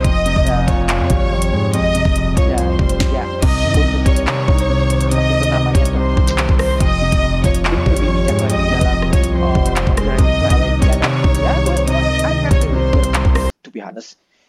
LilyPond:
<<
  \new Staff \with { instrumentName = "Violin section" } { \time 4/4 \key c \phrygian \tempo 4 = 142 <ees'' ees'''>4. <des'' des'''>8 <des'' des'''>2 | <ees'' ees'''>4. <des'' des'''>8 <c'' c'''>4. <c'' c'''>8 | <ees'' ees'''>4. <des'' des'''>8 <des'' des'''>2 | <ees'' ees'''>4. <des'' des'''>8 <c'' c'''>4. <c'' c'''>8 |
<ees'' ees'''>4. <des'' des'''>8 <des'' des'''>2 | <ees'' ees'''>4. <des'' des'''>8 <c'' c'''>4. <c'' c'''>8 | <ees'' ees'''>4. <des'' des'''>8 <des'' des'''>2 | <ees'' ees'''>4. <des'' des'''>8 <c'' c'''>4. <c'' c'''>8 | }
  \new Staff \with { instrumentName = "Ambient pad" } { \clef bass \time 4/4 \key c \phrygian << { r1 | r1 | g'1~ | g'1~ |
g'1~ | g'1~ | g'1~ | g'1 | } \\ { r1 | r1 | <c ees>1~ | <c ees>1 |
f1~ | f1 | <c ees>1~ | <c ees>1 | } >> }
  \new Staff \with { instrumentName = "Grand piano" } { \clef bass \time 4/4 \key c \phrygian f,8 c8 f,8 f8 f,8 g8 f,8 aes8 | f,8 c8 f,8 f8 f,8 g4. | c8 ees8 c8 g8 c8 ees'8 c8 c''8 | c8 ees8 c8 g8 c8 c'8 c8 c''8 |
f,8 c8 f,8 f8 f,8 g8 f,8 aes8 | f,8 c8 f,8 f8 f,8 g8 f,8 aes8 | c8 ees8 c8 g8 c8 ees'8 c8 c''8 | c8 ees8 c8 g8 c8 c'8 c8 c''8 | }
  \new Staff \with { instrumentName = "808-style bass" } { \clef bass \time 4/4 \key c \phrygian f,,8. f,,8. f,,8. f,16 aes,,4 aes,8~ | aes,32 aes,,8~ aes,,32 f,,8 ees,,16 c,4 f,,8 r4 | c,8 g,16 c,8. c,8 r8 c,4.~ | c,8 des,4 c,4 c,8. c,8. |
f,,8. f,,8. f,,8. f,16 aes,,4 aes,8~ | aes,32 aes,,8~ aes,,32 f,,8 ees,,16 c,4 f,,8. f,,8. | c,8 g,16 c,8. c,8 r8 c,4.~ | c,8 des,4 c,4 c,8. c,8. | }
  \new DrumStaff \with { instrumentName = "Drums" } \drummode { \time 4/4 <hh bd>8 hh16 bd16 hh8 <hh bd>8 <hc hh>8 <hh bd>8 r16 hh8. | hh8 hh16 bd16 hh8 <hh bd>8 hh8 bd16 hh16 <bd sn>4 | <cymc hh bd>8. <hh bd>16 r8 <hh bd>16 hh16 hc8 bd16 hh16 r8 hh16 hh16 | hh8. hh16 r8 <hh bd>16 hh16 r8 bd16 hh16 <hc hh>16 bd16 <hho ss>8 |
<hh bd>8. <hh bd>16 r8 <hh bd>16 hh16 hc8 bd16 hh16 r8 hh16 hh16 | hh8. <hh bd>16 r16 ss16 <hh bd>16 hh16 r8 bd16 hh16 <hc hh>16 bd16 <hh ss>8 | <hh bd>8. <hh bd>16 r8 <hh bd>16 hh16 hc8 bd16 hh16 r8 hh16 hh16 | hh8. hh16 r8 <hh bd>16 hh16 r8 bd16 hh16 <hc hh>16 bd16 <hho ss>8 | }
>>